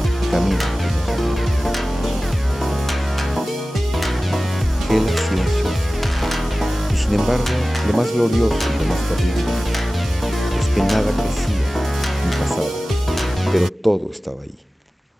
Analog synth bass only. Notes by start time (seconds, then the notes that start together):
0.04 A#1
0.51 A#1
0.79 F2
1.08 A#1
1.36 A#1
1.47 D2
1.65 F1
2.22 F1
2.33 C#2
2.90 C#2
3.94 E2
4.04 B1
4.22 F#2
4.61 E1
5.08 E2
5.36 B1
5.65 E2
5.93 E1
6.51 G#1
6.90 D#1
7.47 D#2
8.51 F#1
8.62 C#2
8.80 G#1
9.19 A#1
9.65 A#1
9.94 F2
10.23 A#1
10.51 A#1
10.62 D2
10.79 F1
11.36 F1
11.47 C#2
12.04 C#2
13.08 E2
13.18 B1
13.36 F#2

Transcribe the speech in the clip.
caminan penosamente de regreso otra vez. Gela silenciosa. Y sin embargo, lo más glorioso y lo más terrible es que nada crecía ni pasaba, pero todo estaba ahí